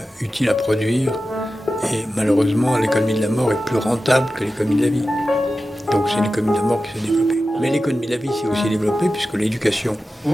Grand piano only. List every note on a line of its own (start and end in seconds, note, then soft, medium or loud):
0.47 0.73 C#5 medium
1.07 1.33 A4 medium
1.68 1.93 A4 medium
2.67 2.93 A5 soft
2.87 3.13 C#5 medium
3.47 3.73 A4 medium
4.08 4.34 A4 medium
5.08 5.33 A5 medium
5.28 5.54 C#5 medium
5.88 6.13 G#4 medium
6.48 6.73 G#4 medium
7.48 7.73 G#5 soft
7.67 7.93 C#5 medium
8.27 8.53 G#4 medium
8.88 9.14 G#4 medium